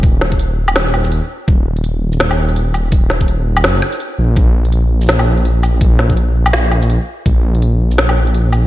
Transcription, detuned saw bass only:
X:1
M:4/4
L:1/16
Q:"Swing 16ths" 1/4=166
K:Ebm
V:1 name="Detuned saw bass" clef=bass
E,,,8- E,,,3 E,,,2 z3 | E,,,16 | E,,,8 G,,,2 z4 B,,,2 | B,,,16 |
B,,,8- B,,,3 B,,,2 z3 | B,,,16 |]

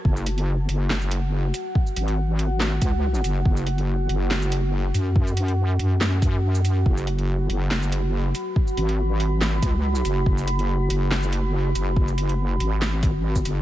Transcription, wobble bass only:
X:1
M:4/4
L:1/8
Q:"Swing 16ths" 1/4=141
K:Bmix
V:1 name="Wobble bass" clef=bass
F,,,3 F,,,4 z | z G,,,4 C,,2 F,,, | F,,,3 F,,,4 F,,- | F,,3 F,,4- F,, |
F,,,3 F,,,4 z | z G,,,4 C,,2 F,,, | F,,,3 F,,,4 F,,,- | F,,,3 G,,,4 F,,, |]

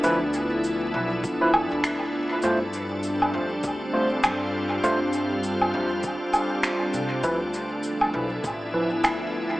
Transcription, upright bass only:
X:1
M:4/4
L:1/16
Q:"Swing 16ths" 1/4=100
K:Ddor
V:1 name="Upright bass" clef=bass
D,,6 B,,,2 z2 F,, D,,4- D,, | G,,6 F,,2 D,,4 G,,4 | G,,6 F,,2 z6 C,2 | D,,6 B,,,2 A,,,4 D,,4 |]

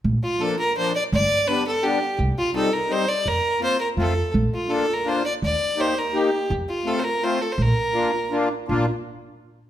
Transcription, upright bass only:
X:1
M:3/4
L:1/8
Q:1/4=167
K:Bb
V:1 name="Upright bass" clef=bass
B,,, z4 z | G,,, z4 z | C,, z4 z | F,, z3 F,,2 |
B,,, z4 z | E,, z4 z | F,, z4 z | B,,, z4 z |
B,,, z4 z |]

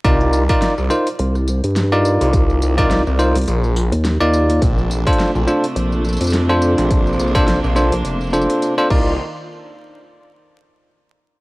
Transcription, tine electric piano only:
X:1
M:4/4
L:1/16
Q:"Swing 16ths" 1/4=105
K:Cdor
V:1 name="Tine electric piano"
[EFBd]3 [EFBd]2 z [EFBc] z6 [EFBd]3- | [EFBd]3 [EFBd]2 z [EFBc] z6 [EFBd]3 | z3 [DFAc]2 z [DFAc] z6 [DFAc]3- | [DFAc]3 [DFAc]2 z [DFAc] z3 [DFAc]3 [DFAc] [EFBd]2 |
z16 |]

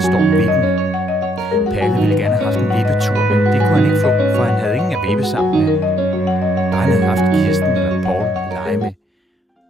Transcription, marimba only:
X:1
M:3/4
L:1/16
Q:1/4=101
K:G#m
V:1 name="Marimba"
g z A d c z f d f z A f | g z B d c z f d f z B f | g z B d c z f d f z B f | g z A d c z f d f z A f |
g z A d c z f d f z A f |]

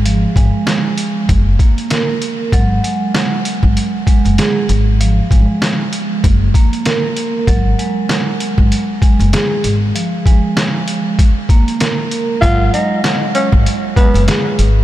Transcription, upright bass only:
X:1
M:4/4
L:1/16
Q:"Swing 16ths" 1/4=97
K:F#
V:1 name="Upright bass" clef=bass
_A,,,2 A,,, z4 z F,,,2 z6 | G,,,2 z4 z G,,, z3 F,,, z2 _A,,,2- | _A,,,2 A,,, z4 z F,,,2 z6 | G,,,2 z4 z G,,, z3 F,,, z2 _A,,,2 |
z16 | G,,,2 z4 z G,,, z3 F,,, z2 G,,,2 |]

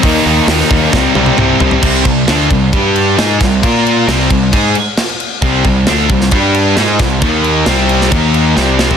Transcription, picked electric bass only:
X:1
M:4/4
L:1/8
Q:1/4=134
K:Cm
V:1 name="Picked electric bass" clef=bass
E,, E,, E,, E,, C,, C,, C,, C,, | C,, C,, D,, C,, G,,2 A,, C,, | B,,2 C,, C,, A,, z3 | C,, C,, D,, C,, G,,2 A,, C,, |
E,,2 C,,2 E,,2 C,,2 |]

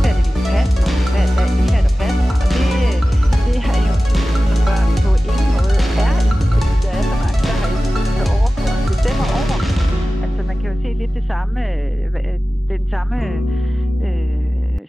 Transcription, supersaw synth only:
X:1
M:4/4
L:1/16
Q:1/4=146
K:F#m
V:1 name="Supersaw synth"
[F,B,DAd] z2 [F,B,DAd]2 [F,B,DAe]2 [F,B,DAd] [F,B,DAd] [F,B,DAd]2 [F,B,DAf]2 [F,B,DAd]2 [F,B,DAd] | [F,B,DAd] z2 [F,B,DAd]2 [F,B,DAe]2 [F,B,DAd] [F,B,DAd] [F,B,DAd] [F,B,DAf] [F,B,DAd] z [F,B,DAe] [F,B,DAf]2 | [E,A,CGc] z2 [E,A,CGc]2 [E,A,CGe]2 [E,A,CGc] [E,A,CGc] [E,A,CGc]2 [E,A,CGf]2 [E,A,CGc]2 [E,A,CGc] | [E,A,CGc] z2 [E,A,CGc]2 [E,A,CGe]2 [E,A,CGc] [E,A,CGc] [E,A,CGc]2 [E,A,CGf]2 [E,A,CGc]2 [E,A,CGc] |
[D,A,CFc] z2 [D,A,CFc]2 [D,A,CFd]2 [D,A,CFc] [D,A,CFc] [D,A,CFc]2 [D,A,CFe]2 [D,A,CFc]2 [D,A,CFc] | [D,A,CFc] z2 [D,A,CFc]2 [D,A,CFd]2 [D,A,CFc] [D,A,CFc] [D,A,CFc] [D,A,CFe] [D,A,CFc] z [D,A,CFd] [D,A,CFe]2 | z16 | z16 |
z16 |]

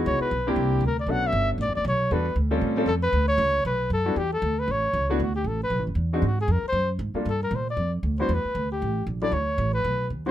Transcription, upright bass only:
X:1
M:4/4
L:1/8
Q:"Swing" 1/4=232
K:D
V:1 name="Upright bass" clef=bass
C,, z B,,,2 =C,,2 D,,2 | B,,,2 G,,,2 (3A,,, F,,, D,,, B,,,2 | E,,2 D,,2 A,,2 ^E,,2 | D,,2 C,,2 B,,,2 F,,2 |
E,,2 D,,2 A,,,2 C,,2 | D,,2 A,,,2 (3B,,, A,,, F,,, E,,2 | ^G,,2 =F,, z ^F,,2 G,, z | G,,2 _B,,2 =F,,2 D,,2 |
E,, z D,,2 A,,,2 _B,,,2 | D,,2 A,,,2 B,,,2 ^D,,2 |]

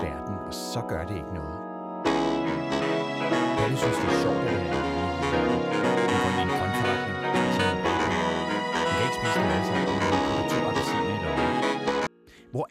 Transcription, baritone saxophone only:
X:1
M:4/4
L:1/16
Q:"Swing 16ths" 1/4=119
K:C#dor
V:1 name="Baritone saxophone" clef=bass
z16 | C,,3 D,, z C,, C,2 z2 B,,2 C, z C,, D,, | C,,3 ^E,, z C,, C,2 C, C, z B,, z G,, B,, A,, | B,,3 C, z B,, B,2 z2 B,,2 B, z E,, D,, |
E,,3 G,, z E,, E,2 E, E, z D, z C, C,, D,, | C,,3 D,, z C,, C,2 z2 B,,2 C, z C,, D,, |]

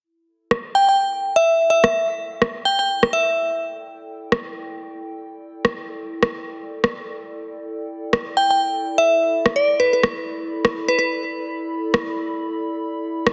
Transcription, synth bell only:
X:1
M:4/4
L:1/16
Q:"Swing 16ths" 1/4=126
K:Em
V:1 name="Synth bell"
z6 g g z3 e3 e e | z6 g g z2 e4 z2 | z16 | z16 |
z6 g g z3 e3 z2 | d2 B B z6 z B B z3 | z16 |]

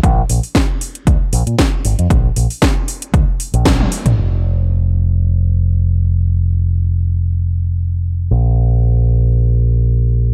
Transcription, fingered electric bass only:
X:1
M:4/4
L:1/16
Q:"Swing 16ths" 1/4=116
K:Bbmix
V:1 name="Fingered electric bass" clef=bass
B,,, z B,,, z4 z D,, z B,,, B,, z2 A,,, F,, | B,,, z B,,, z4 z D,, z2 B,,,2 z2 B,,, | F,,,16- | F,,,16 |
B,,,16 |]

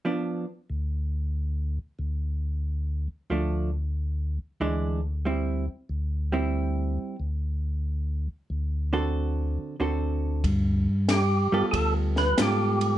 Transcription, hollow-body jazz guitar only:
X:1
M:4/4
L:1/8
Q:"Swing" 1/4=92
K:Ddor
V:1 name="Hollow-body jazz guitar"
[F,B,D] z6 z | z2 [F,A,D] z3 [E,^G,D] z | [G,CE] z2 [G,CE]3 z2 | z3 [D,C^FA]3 [D,CFA]2 |
z3 [G,B,FA]3 [G,B,FA]2 |]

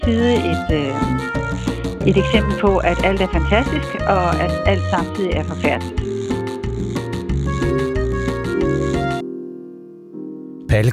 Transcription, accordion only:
X:1
M:4/4
L:1/8
Q:1/4=182
K:Bbm
V:1 name="Accordion"
z =a f2 e =A2 B- | B z4 c3 | d B2 A B B d2 | e6 z2 |
z8 | z4 z d3 | e d2 B d d f2 |]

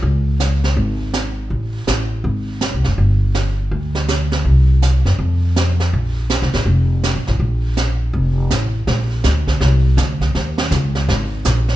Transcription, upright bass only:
X:1
M:4/4
L:1/8
Q:"Swing" 1/4=163
K:Bb
V:1 name="Upright bass" clef=bass
_D,,4 _A,,,4 | A,,,2 A,,,2 _A,,,2- (3A,,, C,, _G,,, | G,,,4 D,,4 | C,,3 _G,, F,,4 |
B,,,2- (3B,,, C,, A,,, F,,,2- (3F,,, B,,, A,,, | B,,,4 F,,,2 A,,,2 | B,,,2 D,,2 C,,2 D,,2 | E,,2 _D,,2 _A,,,2 B,,,2 |]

